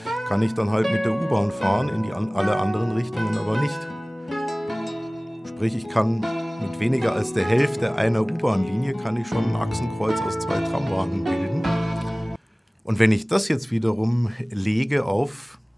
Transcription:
<<
  \new Staff \with { instrumentName = "Sitar" } { \time 4/4 \key a \major \tempo 4 = 78 b'4 cis''4 b'4 fis'4 | b'8 b'4 gis'8 e'4. r8 | e'4 fis'8 gis'2 r8 | r4 a'8 e'4 cis'8 <e a>4 | }
  \new Staff \with { instrumentName = "Five-string banjo" } { \time 4/4 \key a \major r1 | r1 | r1 | a'4 e'4 gis'8 fis'8 e'4 | }
  \new Staff \with { instrumentName = "Nylon-string guitar" } { \time 4/4 \key a \major << { a'8 a4 dis'8 a4. dis'8 | fis'16 gis'16 cis'16 e'8. cis'16 e'16 a16 b8. r8 gis'8 | b8 b8 r8 cis'16 e'16 e'2 | <e cis' e' a'>8 a'8 cis'8 cis'8 cis'8 a'4. | } \\ { b,4 fis4 fis,4 fis4 | e4 b4 b,4 b4 | e4 b4 b,4 fis8 gis8 | a,4. e2 a,8 | } >> }
  \new Staff \with { instrumentName = "Upright bass" } { \clef bass \time 4/4 \key a \major r1 | r1 | r1 | a,,8 e,2 r8 bes,,4 | }
>>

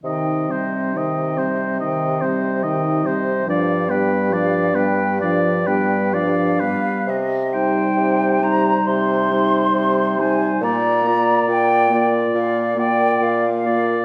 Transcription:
<<
  \new Staff \with { instrumentName = "Flute" } { \time 4/4 \key c \minor \tempo 4 = 69 g''8 ees''8 g''8 ees''8 g''8 ees''8 g''8 ees''8 | f''8 g''8 f''8 g''8 f''8 g''8 f''4 | ees''8 g''4 bes''8 c'''4. aes''8 | bes''4 g''8 r8 f''8 g''8 f''4 | }
  \new Staff \with { instrumentName = "Oboe" } { \time 4/4 \key c \minor ees''8 c''8 ees''8 c''8 ees''8 c''8 ees''8 c''8 | d''8 b'8 d''8 b'8 d''8 b'8 d''8 b'8 | r8 c''4 c''4 c''4 c''8 | d''8 d''4 d''4 d''4 d''8 | }
  \new Staff \with { instrumentName = "Clarinet" } { \time 4/4 \key c \minor ees'8 c'8 ees'8 c'8 ees'8 c'8 ees'8 c'8 | d'8 b8 d'8 b8 d'8 b8 d'8 b8 | r8 ees'4 ees'4 ees'4 ees'8 | f'8 f'4 f'4 f'4 f'8 | }
  \new Staff \with { instrumentName = "French horn" } { \clef bass \time 4/4 \key c \minor ees8 g8 ees8 g8 ees8 g8 ees8 g8 | f8 g8 f8 g8 f8 g8 f8 g8 | r8 g4 g4 g4 g8 | bes8 bes4 bes4 bes4 bes8 | }
  \new Staff \with { instrumentName = "Bassoon" } { \clef bass \time 4/4 \key c \minor c1 | g,2.~ g,8 r8 | c4 c4 c4 c4 | bes,4 bes,4 bes,4 bes,4 | }
>>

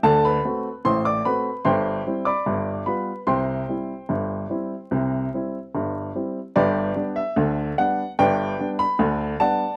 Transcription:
<<
  \new Staff \with { instrumentName = "Upright piano" } { \time 2/4 \key c \major \tempo 4 = 74 <a' a''>16 <b' b''>8. <c'' c'''>16 <d'' d'''>16 <b' b''>8 | <c'' g'' c'''>8. <d'' b'' d'''>8. <b' b''>8 | <c'' g'' c'''>2~ | <c'' g'' c'''>4 r4 |
\key g \major <g' b' d''>8. e''8. fis''8 | <b' d'' g''>8. b''8. <d'' fis'' a''>8 | }
  \new Staff \with { instrumentName = "Upright piano" } { \clef bass \time 2/4 \key c \major <d, d>8 <a c' fis'>8 <a,, a,>8 <a c' fis'>8 | <g,, g,>8 <g c' e'>8 <g,, g,>8 <g b f'>8 | <c, c>8 <g c' e'>8 <g,, g,>8 <g c' e'>8 | <c, c>8 <g c' e'>8 <g,, g,>8 <g c' e'>8 |
\key g \major <g,, g,>8 <g b d'>8 <d, d>8 <g b d'>8 | <g,, g,>8 <g b d'>8 <d, d>8 <g b d'>8 | }
>>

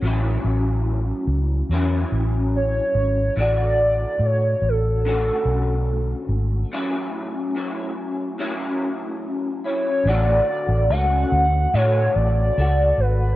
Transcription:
<<
  \new Staff \with { instrumentName = "Soft synth lead" } { \time 4/4 \key d \lydian \tempo 4 = 72 r2. cis''4 | d''4 cis''8 a'2 r8 | r2. r8 cis''8 | d''4 fis''4 cis''8 d''4 b'8 | }
  \new Staff \with { instrumentName = "Clean electric guitar" } { \time 4/4 \key d \lydian <a, fis cis' e'>2 <fis cis' e'>2 | <a, d a fis'>2 <d a cis' fis'>2 | <a, fis cis' e'>4 <a, fis cis' e'>4 <a, fis cis' e'>4. <fis cis' e'>8 | <a, d a fis'>4 <a cis' fis'>4 <a, d a fis'>4 <a fis'>4 | }
  \new Staff \with { instrumentName = "Fingered electric bass" } { \clef bass \time 4/4 \key d \lydian a,,8 a,,4 cis,8 e,8 a,,4 gis,,8 | a,,4 a,8 a,,4 b,,4 gis,,8 | r1 | a,,8 r16 a,,16 cis,8 d,8 a,8 a,,8 cis,8 gis,,8 | }
>>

